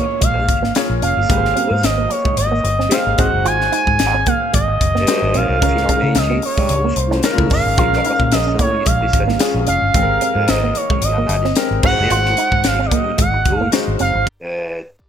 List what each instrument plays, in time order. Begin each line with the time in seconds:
Already playing: grand piano A#3 F4 G#4 C#5, analog synth lead C#5
0.21 fingered electric bass A#1, clean electric guitar G#3, analog synth lead F5, kick, closed hi-hat
0.36 muted clean electric guitar stroke
0.48 fingered electric bass G#1, kick, closed hi-hat
0.62 clean electric guitar A#3, snare
0.75 grand piano A#3 F4 G#4 C#5, snare, closed hi-hat
0.90 fingered electric bass A#1
1.02 fingered electric bass F1, clean electric guitar C#4, analog synth lead F5, closed hi-hat
1.17 fingered electric bass G1
1.29 fingered electric bass G#1, clean electric guitar G#3, grand piano A#3 G4 G#4 B4, kick, closed hi-hat
1.37 grand piano C5
1.43 muted clean electric guitar stroke, snare
1.56 clean electric guitar C4, closed hi-hat
1.71 fingered electric bass G#2
1.83 fingered electric bass G#1, analog synth lead D#5, snare, closed hi-hat
1.98 clean electric guitar A#3
2.10 analog synth lead C#5, muted clean electric guitar stroke, closed hi-hat
2.25 clean electric guitar G#3, kick
2.37 fingered electric bass G#1, analog synth lead D#5, closed hi-hat
2.51 clean electric guitar A#3
2.64 fingered electric bass G1, muted clean electric guitar stroke, closed hi-hat
2.79 clean electric guitar C4, snare
2.91 grand piano A#3 G4 G#4 C5, analog synth lead F5, snare, closed hi-hat
3.07 fingered electric bass G#1
3.18 fingered electric bass G#1, grand piano G#3 D#4 F#4 C5, clean electric guitar C4, analog synth lead F#5, kick, closed hi-hat
3.33 fingered electric bass F#1
3.45 fingered electric bass G#1, clean electric guitar F4, analog synth lead G#5, closed hi-hat
3.61 snare
3.72 clean electric guitar D#4, analog synth lead G#5, closed hi-hat
3.87 fingered electric bass G#2, muted clean electric guitar stroke, kick
3.99 fingered electric bass G#1, muted clean electric guitar stroke, snare, closed hi-hat
4.14 clean electric guitar C4
4.26 clean electric guitar A#3, analog synth lead F5, kick, closed hi-hat
4.53 fingered electric bass G#1, clean electric guitar G#3, analog synth lead D#5, kick, closed hi-hat
4.68 muted clean electric guitar stroke
4.81 fingered electric bass F#1, kick, closed hi-hat
4.95 clean electric guitar A#3, snare
5.07 grand piano G#3 D#4 F#4 C5, snare, closed hi-hat
5.22 fingered electric bass G#1
5.34 fingered electric bass A#1, clean electric guitar C4, analog synth lead F5, closed hi-hat
5.49 fingered electric bass C2
5.61 fingered electric bass C#2, grand piano G#3 C#4 F4 A#4, clean electric guitar C#4, kick, closed hi-hat
5.77 muted clean electric guitar stroke, snare
5.89 clean electric guitar C#4, kick, closed hi-hat
6.03 fingered electric bass C#3
6.15 fingered electric bass C#2, analog synth lead D#5, snare, closed hi-hat
6.31 clean electric guitar A#3
6.42 analog synth lead C#5, muted clean electric guitar stroke, open hi-hat
6.58 clean electric guitar G#3, kick
6.69 fingered electric bass C#2, closed hi-hat
6.84 clean electric guitar A#3
6.96 fingered electric bass C2, analog synth lead C5, muted clean electric guitar stroke, closed hi-hat
7.11 clean electric guitar C#4, snare
7.23 grand piano G#3 C#4 D#4 A#4, snare, closed hi-hat
7.31 grand piano F4
7.38 fingered electric bass C#2, kick
7.50 fingered electric bass G1, clean electric guitar C#4, analog synth lead F5, kick, open hi-hat
7.66 fingered electric bass G#1
7.78 fingered electric bass A#1, grand piano G#3 C#4 F4 A#4, clean electric guitar F4, kick, closed hi-hat
7.93 snare
8.05 clean electric guitar D#4, closed hi-hat
8.19 fingered electric bass A#2, muted clean electric guitar stroke, kick
8.32 fingered electric bass A#1, analog synth lead D#5, muted clean electric guitar stroke, snare, closed hi-hat
8.47 clean electric guitar C#4
8.59 clean electric guitar A#3, analog synth lead C#5, kick, closed hi-hat
8.86 fingered electric bass A#1, clean electric guitar G#3, analog synth lead F5, kick, closed hi-hat
9.01 muted clean electric guitar stroke
9.13 fingered electric bass G#1, kick, closed hi-hat
9.28 clean electric guitar A#3, snare
9.39 grand piano G#3 C#4 F4 G#4, snare, closed hi-hat
9.54 fingered electric bass A#1
9.67 fingered electric bass F1, clean electric guitar C#4, analog synth lead F5, closed hi-hat
9.82 fingered electric bass G1
9.94 fingered electric bass G#1, clean electric guitar G#3, grand piano G#3 C4 G4 A4, kick, closed hi-hat
10.02 grand piano A#4
10.10 muted clean electric guitar stroke
10.21 clean electric guitar C4, closed hi-hat
10.35 fingered electric bass G#2
10.48 fingered electric bass G#1, analog synth lead D#5, snare, closed hi-hat
10.63 clean electric guitar A#3
10.75 analog synth lead C#5, muted clean electric guitar stroke, closed hi-hat
10.90 clean electric guitar G#3, kick
11.02 fingered electric bass G#1, analog synth lead D#5, closed hi-hat
11.18 clean electric guitar A#3
11.29 fingered electric bass G1, muted clean electric guitar stroke, closed hi-hat
11.45 clean electric guitar C4, snare
11.56 grand piano G#3 C4 G4 A#4, snare, closed hi-hat
11.71 fingered electric bass G#1
11.83 fingered electric bass G#1, grand piano G#3 D#4 F#4 B4, clean electric guitar C4, analog synth lead F#5, kick, crash
11.91 grand piano C5
11.98 fingered electric bass F#1
12.10 fingered electric bass G#1, clean electric guitar F4, closed hi-hat
12.26 snare
12.37 clean electric guitar D#4, closed hi-hat
12.52 fingered electric bass G#2, muted clean electric guitar stroke, kick
12.64 fingered electric bass G#1, analog synth lead F5, muted clean electric guitar stroke, snare, closed hi-hat
12.79 clean electric guitar C4
12.86 analog synth lead D5
12.91 clean electric guitar A#3, analog synth lead D#5, kick, closed hi-hat
13.18 fingered electric bass G#1, clean electric guitar G#3, analog synth lead F#5, kick, closed hi-hat
13.34 muted clean electric guitar stroke
13.45 fingered electric bass F#1, kick, closed hi-hat
13.57 analog synth lead F5
13.61 clean electric guitar A#3
13.72 grand piano G#3 D#4 F#4 C5, snare, closed hi-hat
13.88 fingered electric bass G#1
13.99 fingered electric bass F#1, clean electric guitar C4, analog synth lead F5, closed hi-hat
14.15 fingered electric bass G#1
14.26 grand piano G#3